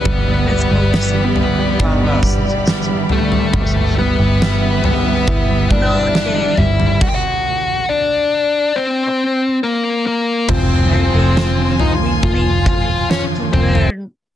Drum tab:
CC |----------------|----------------|x---------------|x---------------|
SD |----o-------o---|----o-------o---|----------------|----o-------o---|
FT |o-----o-o-----oo|o-----o-o-----oo|----------------|o-----o-o-----oo|
BD |o-------o-o-----|o-------o-o-----|o---------------|o-------o-o-----|